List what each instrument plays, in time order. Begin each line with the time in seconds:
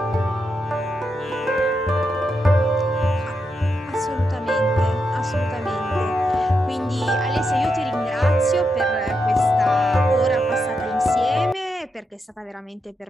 Already playing: tanpura D2 D3, santur G4 A4 C5 D5
0.00 tanpura A2
0.13 santur A4, tabla tin, tabla ge
0.57 tanpura D3
0.71 tabla na
1.01 santur B4
1.14 tanpura D3
1.29 santur B4, tabla te
1.44 santur C5, tabla te
1.58 tabla ke
1.70 tanpura D2, tabla te
1.87 santur D5, tabla tin, tabla ge
1.96 santur D5
2.03 santur D5
2.09 santur D5
2.15 santur D5
2.22 santur D5
2.28 tanpura A2, santur D5
2.45 santur C5, tabla na, tabla ge
2.87 tanpura D3
3.03 tabla tin, tabla ge
3.33 tabla na
3.43 tanpura D3
3.61 tabla tin, tabla ge
3.94 santur A4
4.01 tanpura D2
4.18 tabla tin, tabla ge
4.48 santur C5, tabla na
4.57 tanpura A2
4.76 santur A4, tabla na, tabla ge
5.13 tanpura D3
5.34 tabla tin, tabla ge
5.62 santur G4, tabla na
5.69 tanpura D3
5.91 santur F#4, tabla tin, tabla ge
6.20 tabla na
6.25 tanpura D2
6.34 tabla ke
6.50 tabla tin, tabla ge
6.79 tanpura A2, tabla na
7.02 santur A5
7.08 santur G5, tabla na
7.36 tanpura D3, santur F#5, tabla ke
7.64 santur E5, tabla ke
7.93 tanpura D3, santur D5, tabla te
8.22 santur C5, tabla na, tabla ge
8.53 tanpura D2
8.80 santur G5, tabla na
9.07 tanpura A2, santur F#5, tabla ke
9.36 santur E5, tabla ke
9.63 tanpura D3, santur D5, tabla te
9.94 santur C5, tabla na, tabla ge
10.20 tanpura D3
10.51 santur G5, tabla na
10.74 tanpura D2, tabla ke
10.80 santur F#5
11.06 santur E5, tabla ke
11.30 tanpura A2
11.35 santur D5, tabla te